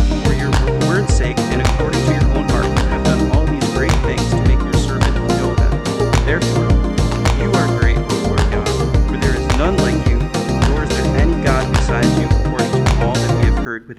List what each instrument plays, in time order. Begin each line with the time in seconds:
Already playing: reed electric piano D#3 G3 A#3, analog synth pad C4 G4 A#5 D#6
0.00 reed electric piano D4
0.11 synth arpeggio sound D#4, closed hi-hat
0.25 analog synth bass C2, synth arpeggio sound A#3, kick, open hi-hat, tambourine, high conga, low conga
0.39 synth arpeggio sound G4, closed hi-hat, tambourine
0.53 synth arpeggio sound A#3, kick, clap, closed hi-hat, tambourine
0.67 analog synth bass C2, synth arpeggio sound A#4, closed hi-hat
0.81 reed electric piano D#3 G3 A#3 D#4, synth arpeggio sound A#3, open hi-hat, tambourine, high conga
0.95 synth arpeggio sound D#4, closed hi-hat, tambourine
1.09 analog synth bass G1, synth arpeggio sound A#3, kick, closed hi-hat, tambourine
1.24 synth arpeggio sound D#4, closed hi-hat, high conga
1.36 reed electric piano D#3 G3 A#3 F4, synth arpeggio sound A#3, open hi-hat, tambourine, low conga
1.51 analog synth bass C2, synth arpeggio sound G4, closed hi-hat, tambourine
1.64 synth arpeggio sound A#3, kick, clap, closed hi-hat, tambourine, high conga
1.79 synth arpeggio sound A#4, closed hi-hat, low conga
1.93 analog synth bass C2, synth arpeggio sound A#3, open hi-hat, tambourine
2.07 synth arpeggio sound D#4, closed hi-hat, tambourine, high conga
2.20 reed electric piano D#3 G3 A#3 D4, synth arpeggio sound A#3, kick, closed hi-hat, tambourine
2.35 synth arpeggio sound D#4, closed hi-hat
2.48 analog synth bass C2, synth arpeggio sound A#3, kick, open hi-hat, tambourine, high conga, low conga
2.63 synth arpeggio sound G4, clap, closed hi-hat, tambourine
2.77 synth arpeggio sound A#3, kick, clap, closed hi-hat, tambourine
2.91 analog synth bass C2, synth arpeggio sound A#4, closed hi-hat
3.05 reed electric piano D#3 G3 A#3 D#4, synth arpeggio sound A#3, open hi-hat, tambourine, high conga
3.19 synth arpeggio sound D#4, closed hi-hat, tambourine
3.33 analog synth bass G1, synth arpeggio sound A#3, kick, closed hi-hat, tambourine
3.47 synth arpeggio sound D#4, closed hi-hat, high conga
3.61 reed electric piano D#3 G3 A#3 F4, synth arpeggio sound A#3, open hi-hat, tambourine, low conga
3.75 analog synth bass C2, synth arpeggio sound G4, closed hi-hat, tambourine
3.89 synth arpeggio sound A#3, kick, clap, closed hi-hat, tambourine, high conga
4.04 synth arpeggio sound A#4, closed hi-hat, low conga
4.17 analog synth bass A#1, analog synth pad G#3 A#3 D5 A#5, synth arpeggio sound A#3, open hi-hat, tambourine
4.32 synth arpeggio sound F4, closed hi-hat, tambourine, high conga
4.44 reed electric piano F3 G#3 C4 D4, synth arpeggio sound A#3, kick, closed hi-hat, tambourine
4.60 synth arpeggio sound F4, closed hi-hat
4.73 analog synth bass A#1, synth arpeggio sound A#3, kick, open hi-hat, tambourine, high conga, low conga
4.88 synth arpeggio sound G#4, closed hi-hat, tambourine
5.02 synth arpeggio sound A#3, kick, clap, closed hi-hat, tambourine
5.16 analog synth bass A#1, synth arpeggio sound A#4, closed hi-hat
5.29 reed electric piano F3 G#3 C4 F4, synth arpeggio sound A#3, open hi-hat, tambourine, high conga
5.43 synth arpeggio sound F4, closed hi-hat, tambourine
5.57 analog synth bass F1, synth arpeggio sound A#3, kick, closed hi-hat, tambourine
5.72 synth arpeggio sound F4, closed hi-hat, high conga
5.85 reed electric piano F3 G#3 C4 G4, synth arpeggio sound A#3, open hi-hat, tambourine, low conga
5.99 analog synth bass A#1, synth arpeggio sound G#4, closed hi-hat, tambourine
6.14 synth arpeggio sound A#3, kick, clap, closed hi-hat, tambourine, high conga
6.27 synth arpeggio sound A#4, closed hi-hat, low conga
6.42 analog synth bass A#1, synth arpeggio sound A#3, analog synth pad C6, open hi-hat, tambourine
6.55 synth arpeggio sound F4, closed hi-hat, tambourine, high conga
6.69 reed electric piano F3 G#3 C4 D4, synth arpeggio sound A#3, kick, closed hi-hat, tambourine
6.84 synth arpeggio sound F4, closed hi-hat
6.98 analog synth bass A#1, synth arpeggio sound A#3, kick, open hi-hat, tambourine, high conga, low conga
7.12 synth arpeggio sound G#4, clap, closed hi-hat, tambourine
7.26 synth arpeggio sound A#3, kick, clap, closed hi-hat, tambourine
7.40 analog synth bass A#1, synth arpeggio sound A#4, closed hi-hat
7.53 reed electric piano F3 G#3 C4 F4, synth arpeggio sound A#3, open hi-hat, tambourine, high conga
7.68 synth arpeggio sound F4, closed hi-hat, tambourine
7.82 analog synth bass F1, synth arpeggio sound A#3, kick, closed hi-hat, tambourine
7.96 synth arpeggio sound F4, closed hi-hat, high conga
8.09 reed electric piano F3 G#3 C4 G4, synth arpeggio sound A#4, open hi-hat, tambourine, low conga
8.24 analog synth bass F1, synth arpeggio sound A#3, closed hi-hat, tambourine
8.38 synth arpeggio sound G#4, kick, clap, closed hi-hat, tambourine, high conga
8.52 synth arpeggio sound G#4, closed hi-hat, low conga
8.66 analog synth bass C2, synth arpeggio sound G#4, open hi-hat, tambourine
8.79 synth arpeggio sound A#3, closed hi-hat, tambourine, high conga
8.93 reed electric piano D#3 G3 A#3 D4, synth arpeggio sound A#3, analog synth pad C4 G4 A#5 D#6, kick, closed hi-hat, tambourine
9.08 synth arpeggio sound D#4, closed hi-hat
9.22 analog synth bass C2, synth arpeggio sound A#3, kick, open hi-hat, tambourine, high bongo, high conga, low conga
9.36 synth arpeggio sound G4, closed hi-hat, tambourine
9.50 synth arpeggio sound A#3, kick, clap, closed hi-hat, tambourine
9.64 analog synth bass C2, synth arpeggio sound A#4, closed hi-hat
9.78 reed electric piano D#3 G3 A#3 D#4, synth arpeggio sound A#3, open hi-hat, tambourine, high conga
9.92 synth arpeggio sound D#4, closed hi-hat, tambourine, high bongo
10.06 analog synth bass G1, synth arpeggio sound A#3, kick, closed hi-hat, tambourine
10.20 synth arpeggio sound D#4, closed hi-hat, high conga
10.33 reed electric piano D#3 G3 A#3 F4, synth arpeggio sound A#3, open hi-hat, tambourine, high bongo, low conga
10.48 analog synth bass C2, synth arpeggio sound G4, closed hi-hat, tambourine
10.62 synth arpeggio sound A#3, kick, clap, closed hi-hat, tambourine, high conga
10.76 synth arpeggio sound A#4, closed hi-hat, low conga
10.90 analog synth bass C2, synth arpeggio sound A#3, open hi-hat, tambourine
11.05 synth arpeggio sound D#4, closed hi-hat, tambourine, high conga
11.17 reed electric piano D#3 G3 A#3 D4, synth arpeggio sound A#3, kick, closed hi-hat, tambourine
11.33 synth arpeggio sound D#4, closed hi-hat
11.46 analog synth bass C2, synth arpeggio sound A#3, kick, open hi-hat, tambourine, high bongo, high conga, low conga
11.61 synth arpeggio sound G4, clap, closed hi-hat, tambourine
11.75 synth arpeggio sound A#3, kick, clap, closed hi-hat, tambourine
11.89 analog synth bass C2, synth arpeggio sound A#4, closed hi-hat
12.02 reed electric piano D#3 G3 A#3 D#4, synth arpeggio sound A#3, open hi-hat, tambourine, high conga
12.17 synth arpeggio sound D#4, closed hi-hat, tambourine, high bongo
12.31 analog synth bass G1, synth arpeggio sound A#3, kick, closed hi-hat, tambourine
12.45 synth arpeggio sound D#4, closed hi-hat, high conga
12.58 reed electric piano D#3 G3 A#3 F4, synth arpeggio sound A#3, open hi-hat, tambourine, low conga
12.73 analog synth bass C2, synth arpeggio sound G4, closed hi-hat, tambourine
12.87 synth arpeggio sound A#3, kick, clap, closed hi-hat, tambourine, high conga
13.01 synth arpeggio sound A#4, closed hi-hat, high bongo, low conga
13.15 analog synth bass A#1, analog synth pad G#3 A#3 D5, synth arpeggio sound A#3, open hi-hat, tambourine
13.29 synth arpeggio sound F4, closed hi-hat, tambourine, high bongo, high conga
13.42 reed electric piano F3 G#3 C4 D4, synth arpeggio sound A#3, kick, closed hi-hat, tambourine
13.57 synth arpeggio sound F4, closed hi-hat